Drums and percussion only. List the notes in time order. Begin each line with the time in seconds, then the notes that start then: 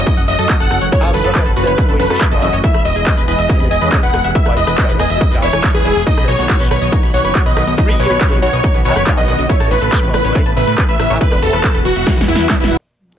0.06 kick, closed hi-hat, shaker
0.17 closed hi-hat, shaker
0.28 open hi-hat, shaker
0.39 closed hi-hat, shaker
0.49 kick, clap, closed hi-hat, shaker
0.60 closed hi-hat, shaker
0.71 cross-stick, open hi-hat, shaker
0.81 closed hi-hat, shaker
0.92 kick, closed hi-hat, shaker
1.03 cross-stick, closed hi-hat, shaker
1.14 open hi-hat, shaker
1.24 closed hi-hat, shaker
1.35 kick, clap, closed hi-hat, shaker
1.46 closed hi-hat, shaker
1.56 open hi-hat, shaker
1.67 closed hi-hat, shaker
1.78 kick, closed hi-hat, shaker
1.89 closed hi-hat, shaker
1.99 open hi-hat, shaker
2.10 cross-stick, closed hi-hat, shaker
2.21 kick, clap, closed hi-hat, shaker
2.32 closed hi-hat, shaker
2.42 open hi-hat, shaker
2.53 closed hi-hat, shaker
2.64 kick, closed hi-hat, shaker
2.74 cross-stick, closed hi-hat, shaker
2.85 open hi-hat, shaker
2.96 closed hi-hat, shaker
3.07 kick, clap, closed hi-hat, shaker
3.17 closed hi-hat, shaker
3.28 open hi-hat, shaker
3.39 closed hi-hat, shaker
3.49 kick, closed hi-hat, shaker
3.60 closed hi-hat, shaker
3.71 open hi-hat, shaker
3.82 closed hi-hat, shaker
3.92 kick, clap, closed hi-hat, shaker
4.03 closed hi-hat, shaker
4.14 cross-stick, open hi-hat, shaker
4.24 closed hi-hat, shaker
4.35 kick, closed hi-hat, shaker
4.46 cross-stick, closed hi-hat, shaker
4.57 open hi-hat, shaker
4.67 cross-stick, closed hi-hat, shaker
4.78 kick, clap, closed hi-hat, shaker
4.89 closed hi-hat, shaker
4.99 cross-stick, open hi-hat, shaker
5.10 closed hi-hat, shaker
5.21 kick, closed hi-hat, shaker
5.32 closed hi-hat, shaker
5.42 open hi-hat, shaker
5.53 cross-stick, closed hi-hat, shaker
5.64 kick, clap, closed hi-hat, shaker
5.75 closed hi-hat, shaker
5.85 open hi-hat, shaker
5.96 closed hi-hat, shaker
6.07 kick, closed hi-hat, shaker
6.18 cross-stick, closed hi-hat, shaker
6.28 open hi-hat, shaker
6.39 closed hi-hat, shaker
6.49 kick, clap, closed hi-hat, shaker
6.60 closed hi-hat, shaker
6.71 cross-stick, open hi-hat, shaker
6.82 closed hi-hat, shaker
6.92 kick, closed hi-hat, shaker
7.03 closed hi-hat, shaker
7.14 open hi-hat, shaker
7.25 closed hi-hat, shaker
7.35 kick, clap, closed hi-hat, shaker
7.46 closed hi-hat, shaker
7.57 cross-stick, open hi-hat, shaker
7.67 closed hi-hat, shaker
7.78 kick, closed hi-hat, shaker
7.89 cross-stick, closed hi-hat, shaker
8.00 open hi-hat, shaker
8.10 closed hi-hat, shaker
8.21 kick, clap, closed hi-hat, shaker
8.32 closed hi-hat, shaker
8.42 open hi-hat, shaker
8.53 closed hi-hat, shaker
8.64 kick, closed hi-hat, shaker
8.74 closed hi-hat, shaker
8.85 open hi-hat, shaker
8.96 cross-stick, closed hi-hat, shaker
9.07 kick, clap, closed hi-hat, shaker
9.17 closed hi-hat, shaker
9.28 open hi-hat, shaker
9.39 closed hi-hat, shaker
9.49 kick, closed hi-hat, shaker
9.60 cross-stick, closed hi-hat, shaker
9.71 open hi-hat, shaker
9.82 closed hi-hat, shaker
9.92 kick, clap, closed hi-hat, shaker
10.03 closed hi-hat, shaker
10.14 cross-stick, open hi-hat, shaker
10.25 closed hi-hat, shaker
10.35 kick, closed hi-hat, shaker
10.46 closed hi-hat, shaker
10.57 open hi-hat, shaker
10.67 closed hi-hat, shaker
10.78 kick, clap, closed hi-hat, shaker
10.89 closed hi-hat, shaker
10.99 cross-stick, open hi-hat, shaker
11.10 closed hi-hat, shaker
11.21 kick, closed hi-hat, shaker
11.32 cross-stick, closed hi-hat, shaker
11.42 open hi-hat, shaker
11.53 cross-stick, closed hi-hat, shaker
11.64 kick, clap, closed hi-hat, shaker
11.75 closed hi-hat, shaker
11.85 open hi-hat, shaker
11.96 closed hi-hat, shaker
12.07 kick, snare, closed hi-hat, shaker
12.17 snare, closed hi-hat, shaker
12.28 open hi-hat, shaker
12.35 snare, closed hi-hat, shaker
12.49 kick, snare, clap, closed hi-hat, shaker
12.60 snare, closed hi-hat, shaker
12.71 open hi-hat, shaker